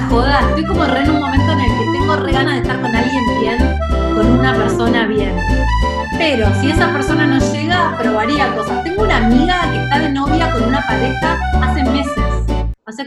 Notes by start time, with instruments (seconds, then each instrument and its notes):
Already playing: duduk C4
0.09 upright bass A1, steel-string acoustic guitar C3 F3 C4 D4 A4
0.31 accordion D5
0.41 upright bass C2, steel-string acoustic guitar C3 F3 C4 D4 A4
0.64 accordion E5
0.72 upright bass E2, steel-string acoustic guitar C3 F3 C4 D4 A4
0.76 accordion F5
1.04 upright bass F2, steel-string acoustic guitar C3 F3 C4 D4 A4
1.25 accordion A5
1.36 upright bass G2, steel-string acoustic guitar D3 F3 B3 D4 G4, accordion B5
1.57 accordion B5
1.67 upright bass A2, steel-string acoustic guitar D3 F3 B3 D4 G4
1.87 duduk E4
1.94 duduk F4
1.99 upright bass G2, steel-string acoustic guitar D3 F3 B3 D4 G4, duduk G4
2.26 duduk E4
2.31 upright bass B2, steel-string acoustic guitar D3 F3 B3 D4 G4, duduk F4
2.63 upright bass C3, steel-string acoustic guitar C3 G3 C4 E4 G4
2.84 accordion A5
2.95 upright bass F2, steel-string acoustic guitar C3 G3 C4 E4 G4
3.16 accordion B5
3.27 upright bass E2, steel-string acoustic guitar C3 G3 C4 E4 G4
3.45 accordion A5, muted upright bass stroke
3.58 upright bass D2, steel-string acoustic guitar C3 G3 C4 E4 G4, accordion G5
3.80 accordion E5
3.89 upright bass C2, steel-string acoustic guitar E3 G3 C4 E4 A4
4.09 duduk E4
4.22 upright bass B1, steel-string acoustic guitar E3 G3 C4 E4 A4
4.41 duduk G4
4.53 upright bass A1, steel-string acoustic guitar E3 G3 C4 E4 A4
4.73 duduk F4
4.85 upright bass G1, steel-string acoustic guitar E3 G3 C4 E4 A4, duduk E4
5.05 duduk C4
5.16 upright bass F1, steel-string acoustic guitar F3 C4 D4 A4
5.37 accordion A5
5.48 upright bass A1, steel-string acoustic guitar F3 C4 D4 A4
5.68 accordion B5
5.80 upright bass D2, steel-string acoustic guitar F3 C4 D4 A4
6.00 accordion A5
6.12 upright bass F2, steel-string acoustic guitar F3 C4 D4 A4
6.32 accordion G5
6.44 upright bass G2, steel-string acoustic guitar D3 G3 B3 D4 G4
6.63 duduk E4
6.76 upright bass A2, steel-string acoustic guitar D3 G3 B3 D4 G4, duduk F4
6.95 duduk G4
7.07 upright bass B2, steel-string acoustic guitar D3 G3 B3 D4 G4, duduk E4
7.40 upright bass A2, steel-string acoustic guitar D3 G3 B3 D4 G4, duduk D4
7.71 upright bass G1, steel-string acoustic guitar D3 G3 B3 D4 G4, accordion D5
7.92 accordion E5
8.04 steel-string acoustic guitar D3 G3 B3 D4 G4
8.23 accordion D5
8.34 upright bass D2, steel-string acoustic guitar D3 G3 B3 D4 G4
8.55 accordion D5
8.67 steel-string acoustic guitar D3 G3 B3 D4 G4, accordion F#5
8.87 accordion G5
8.98 upright bass E1, steel-string acoustic guitar E3 G3 B3 D4 E4 G4 B4, accordion D#5 E5
9.19 accordion F#5
9.30 steel-string acoustic guitar E3 G3 B3 D4 E4 G4 B4, accordion F#5
9.51 accordion G5
9.62 upright bass B1, steel-string acoustic guitar E3 G3 B3 D4 E4 G4 B4
9.94 steel-string acoustic guitar E3 G3 B3 D4 E4 G4 B4
10.26 upright bass A1, steel-string acoustic guitar E3 G3 C4 E4 A4, accordion F#5
10.45 accordion E5
10.57 steel-string acoustic guitar E3 G3 C4 E4 A4
10.78 accordion G5
10.89 upright bass B1, steel-string acoustic guitar E3 G3 C4 E4 A4
11.22 upright bass C2, steel-string acoustic guitar E3 G3 C4 E4 A4, accordion A5
11.41 accordion F#5
11.53 upright bass D2, steel-string acoustic guitar D3 F#3 A3 D4 F#4 A4
11.85 steel-string acoustic guitar D3 F#3 A3 D4 F#4 A4, accordion E5
12.05 accordion D5
12.17 upright bass A1, steel-string acoustic guitar D3 F#3 A3 D4 F#4 A4
12.48 steel-string acoustic guitar D3 F#3 A3 D4 F#4 A4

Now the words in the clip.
joda, estoy como re en un momento en el que tengo re ganas de estar con alguien bien, con una persona bien. Pero si esa persona no llega, probaría cosas. Tengo una amiga que está de novia con una pareja hace meses, hace